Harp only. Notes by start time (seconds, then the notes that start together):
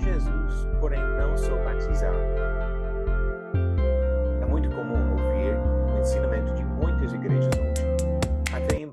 0.02 G4
0.26 F4
0.96 F4
1.20 A3
1.42 G4
1.66 F4
2.13 G4
2.37 F4
2.60 A3
3.07 F4
3.55 G4
3.78 C5
4.02 A#4
4.71 A#4
4.95 D4
5.17 C5
5.42 A#4
5.88 C5
6.12 A#4
6.35 D4
6.82 A#4
7.29 C5
7.53 E5
7.76 C5
8.46 C5
8.69 E4